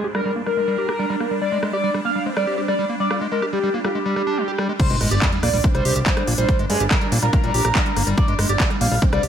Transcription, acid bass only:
0.04 0.08 G4 medium
0.15 0.21 G3 medium
0.25 0.32 G3 loud
0.36 0.42 A#3 medium
0.46 0.50 G3 medium
0.57 0.61 G#3 medium
0.68 0.77 G3 loud
0.78 0.88 G4 medium
0.89 0.92 G4 medium
0.99 1.06 G3 loud
1.10 1.16 G3 loud
1.20 1.27 A#3 medium
1.31 1.40 G3 medium
1.42 1.51 G3 medium
1.52 1.58 G#3 loud
1.63 1.72 G#3 loud
1.73 1.77 G4 medium
1.84 1.90 G3 loud
1.94 2.01 G3 loud
2.05 2.11 A#3 medium
2.15 2.19 G3 medium
2.26 2.30 G#3 medium
2.37 2.46 G3 loud
2.47 2.57 G4 medium
2.58 2.61 G4 medium
2.68 2.75 G3 loud
2.79 2.85 G3 loud
2.89 2.96 A#3 medium
3.00 3.09 G3 medium
3.11 3.20 G3 medium
3.21 3.27 G#3 loud
3.32 3.41 G#3 loud
3.42 3.46 G4 medium
3.53 3.59 G3 loud
3.63 3.70 G3 loud
3.74 3.80 A#3 medium
3.84 3.88 G3 medium
3.95 3.99 G#3 medium
4.06 4.15 G3 loud
4.16 4.22 G3 loud
4.27 4.39 D4 loud
4.37 4.44 G3 medium
4.48 4.52 G4 medium
4.58 4.68 G3 loud
4.69 4.73 G#3 medium
4.80 4.89 G3 medium
4.90 4.96 G#3 loud
5.01 5.10 G#3 loud
5.11 5.15 G4 medium
5.22 5.28 G3 loud
5.32 5.39 G3 loud
5.43 5.49 A#3 medium
5.54 5.57 G3 medium
5.64 5.68 G#3 medium
5.75 5.84 G3 loud
5.85 5.95 G4 medium
5.96 6.00 G4 medium
6.06 6.13 G3 loud
6.17 6.23 G3 loud
6.27 6.34 A#3 medium
6.38 6.47 G3 medium
6.59 6.65 G#3 loud
6.70 6.79 G#3 loud
6.80 6.84 G4 medium
6.91 6.97 G3 loud
7.01 7.08 G3 loud
7.12 7.18 A#3 medium
7.22 7.26 G3 medium
7.33 7.37 G#3 medium
7.44 7.53 G3 loud
7.54 7.64 G4 medium
7.65 7.68 G4 medium
7.75 7.82 G3 loud
7.86 7.92 G3 loud
7.96 8.03 A#3 medium
8.07 8.16 G3 medium
8.28 8.34 G#3 loud
8.39 8.48 G#3 loud
8.49 8.53 G4 medium
8.60 8.66 G3 loud
8.70 8.77 G3 loud
8.81 8.87 A#3 medium
8.92 8.95 G3 medium
9.02 9.06 G#3 medium
9.13 9.22 G3 loud
9.23 9.28 G4 medium

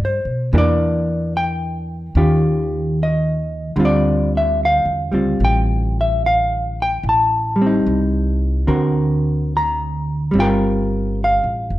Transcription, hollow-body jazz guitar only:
0.00 0.52 F3 soft
0.00 0.53 A3 soft
0.00 0.54 G4 soft
0.05 0.52 C5 medium
0.53 2.15 E3 soft
0.53 2.16 A#3 soft
0.53 2.16 D4 soft
0.53 0.57 G4 soft
0.58 1.32 D5 medium
1.37 2.17 G5 medium
2.17 3.75 D#3 soft
2.17 3.78 C#4 soft
2.17 3.78 F4 soft
2.17 3.03 G4 soft
3.03 3.83 D#5 medium
3.76 7.03 D3 soft
3.76 5.10 G3 soft
3.76 5.12 C4 soft
3.76 5.13 F4 soft
3.85 4.32 D5 medium
4.37 4.60 E5 medium
4.65 5.44 F5 medium
5.12 7.03 G3 soft
5.12 7.04 C4 soft
5.12 7.04 F4 soft
5.45 5.98 G5 medium
6.01 6.25 E5 medium
6.26 6.75 F5 medium
6.82 7.07 G5 medium
7.09 8.68 A5 medium
7.56 8.66 G3 soft
7.62 8.66 C4 medium
7.66 8.68 D#4 soft
8.67 10.32 D3 soft
8.67 10.32 C4 soft
8.67 10.33 F#4 soft
8.67 9.56 A#4 soft
9.57 10.38 A#5 medium
10.31 11.79 G3 soft
10.31 11.79 C4 soft
10.39 11.79 F4 soft
10.39 11.24 A#4 medium
10.39 11.14 G5 medium
11.24 11.79 F5 medium

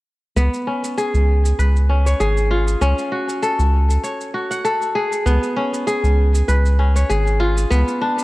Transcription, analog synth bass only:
0.36 0.49 C#2 medium
1.14 1.53 C#2 medium
1.59 2.14 C#2 medium
2.20 2.75 G#1 medium
2.81 2.94 C#2 medium
3.59 3.98 C#2 medium
5.26 5.39 C#2 loud
6.04 6.43 C#2 medium
6.49 7.04 C#2 medium
7.10 7.65 G#1 medium
7.71 7.83 C#2 loud

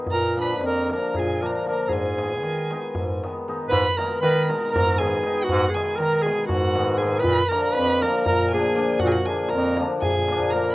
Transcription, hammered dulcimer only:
0.00 0.13 D#3 medium
0.00 0.13 G#3 medium
0.36 0.89 D3 medium
0.36 0.89 F3 medium
0.36 0.53 A#3 medium
0.36 0.54 D4 medium
0.90 1.40 D3 soft
0.90 1.41 F3 medium
0.90 1.07 A#3 medium
0.90 1.07 D4 medium
1.41 1.65 D3 medium
1.41 1.66 F3 medium
1.41 1.58 A#3 soft
1.41 1.58 D4 medium
1.66 1.94 D3 medium
1.66 1.94 F3 medium
1.66 1.82 A#3 medium
1.66 1.83 D4 medium
2.17 2.70 D#3 soft
2.17 2.70 G#3 medium
2.17 2.34 B3 soft
2.17 2.35 D#4 medium
2.71 3.22 D#3 medium
2.71 3.22 G#3 medium
2.71 2.87 B3 medium
2.71 2.88 D#4 medium
3.23 3.46 D#3 medium
3.23 3.46 G#3 medium
3.23 3.39 B3 medium
3.23 3.39 D#4 medium
3.47 3.74 D#3 medium
3.47 3.74 G#3 medium
3.47 3.63 B3 medium
3.47 3.63 D#4 medium
3.98 4.48 B2 medium
3.98 4.48 D#3 soft
3.98 4.49 G#3 medium
3.98 4.15 B3 soft
3.98 4.15 D#4 medium
4.49 4.98 B2 medium
4.49 4.99 D#3 medium
4.49 4.99 G#3 medium
4.49 4.66 B3 medium
4.49 4.66 D#4 medium
4.99 5.22 B2 medium
4.99 5.23 D#3 medium
4.99 5.24 G#3 medium
4.99 5.16 B3 medium
4.99 5.16 D#4 medium
5.23 5.73 B2 medium
5.23 5.73 D#3 medium
5.23 5.75 G#3 medium
5.23 5.40 B3 medium
5.23 5.41 D#4 medium
5.74 6.24 B2 medium
5.74 6.26 D#3 medium
5.74 6.26 G#3 medium
5.74 5.91 B3 medium
5.74 5.92 D#4 medium
6.26 6.75 B2 medium
6.26 6.75 D#3 medium
6.26 6.76 G#3 medium
6.26 6.43 B3 medium
6.26 6.44 D#4 medium
6.77 6.99 B2 medium
6.77 6.99 D#3 medium
6.77 7.00 G#3 medium
6.77 6.93 B3 medium
6.77 6.93 D#4 medium
7.00 7.29 B2 medium
7.00 7.29 D#3 medium
7.00 7.29 G#3 medium
7.00 7.17 B3 medium
7.00 7.17 D#4 medium
7.51 8.01 A#2 medium
7.51 8.01 D3 medium
7.51 8.01 F3 medium
7.51 7.68 A#3 medium
7.51 7.68 D4 medium
8.02 8.52 A#2 medium
8.02 8.52 D3 medium
8.02 8.53 F3 medium
8.02 8.19 A#3 medium
8.02 8.20 D4 medium
8.53 8.74 A#2 medium
8.53 8.74 D3 medium
8.53 8.74 F3 medium
8.53 8.69 A#3 medium
8.53 8.69 D4 medium
8.75 9.26 A#2 medium
8.75 9.27 D3 medium
8.75 9.27 F3 medium
8.75 8.92 A#3 medium
8.75 8.92 D4 medium
9.27 9.78 A#2 medium
9.27 9.79 D3 medium
9.27 9.79 F3 medium
9.27 9.44 A#3 medium
9.27 9.44 D4 medium
9.79 10.29 A#2 medium
9.79 10.30 D3 medium
9.79 10.30 F3 medium
9.79 9.95 A#3 medium
9.79 9.96 D4 medium
10.30 10.52 A#2 medium
10.30 10.53 D3 medium
10.30 10.54 F3 medium
10.30 10.46 A#3 medium
10.30 10.46 D4 medium
10.53 10.74 A#2 medium
10.53 10.74 D3 medium
10.53 10.74 F3 medium
10.53 10.69 A#3 medium
10.53 10.69 D4 medium

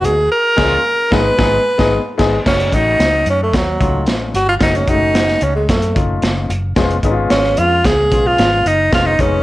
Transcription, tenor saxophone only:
0.05 0.31 G#4 medium
0.31 1.14 A#4 loud
1.13 2.20 B4 loud
2.47 2.76 C#4 medium
2.75 3.28 D#4 loud
3.30 3.41 C#4 medium
3.43 3.58 A3 medium
3.56 4.09 F#3 medium
4.35 4.47 F#4 medium
4.49 4.55 F4 medium
4.62 4.78 D#4 medium
4.77 4.91 C#4 medium
4.90 5.45 D#4 loud
5.43 5.55 C#4 medium
5.55 5.68 G#3 medium
5.69 5.94 A3 medium
7.31 7.60 C#4 loud
7.59 7.87 F4 loud
7.85 8.28 G#4 loud
8.27 8.68 F4 loud
8.67 8.93 D#4 medium
8.94 9.07 F4 loud
9.06 9.22 D#4 medium
9.21 9.43 C#4 medium

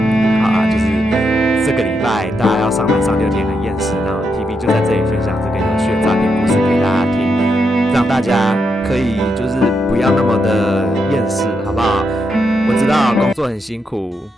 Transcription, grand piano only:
0.00 2.85 A2 soft
0.00 1.02 C3 soft
0.00 2.85 E3 soft
0.00 1.02 G3 medium
0.00 1.03 E4 soft
0.00 1.03 A4 medium
2.43 2.86 G3 medium
2.43 2.86 C4 medium
2.43 2.87 E4 medium
2.43 2.87 A4 medium
2.87 4.64 D2 medium
2.87 4.64 D3 medium
2.87 4.58 G3 medium
2.87 4.59 B3 medium
2.87 4.59 D4 medium
2.87 4.60 B4 medium
4.67 6.44 D2 medium
4.67 6.44 A2 medium
4.67 5.96 F#3 medium
4.67 5.96 C4 medium
4.67 5.97 D4 medium
4.67 5.97 A4 medium
6.03 6.46 F#3 soft
6.03 6.46 C4 soft
6.03 6.46 D4 soft
6.03 6.47 F#4 medium
6.48 10.03 G2 soft
6.48 10.03 D3 soft
6.48 8.19 G3 soft
6.48 8.19 D4 soft
6.48 8.19 E4 soft
6.48 8.20 B4 soft
9.61 10.04 G3 medium
9.61 10.04 D4 medium
9.61 10.04 E4 medium
9.61 10.05 B4 medium
10.05 13.33 G2 medium
10.05 11.74 G3 medium
10.05 11.74 C4 medium
10.05 11.75 E4 medium
10.05 11.75 B4 medium
13.15 13.33 G3 medium
13.15 13.33 C4 soft
13.15 13.33 E4 medium
13.15 13.33 D5 medium

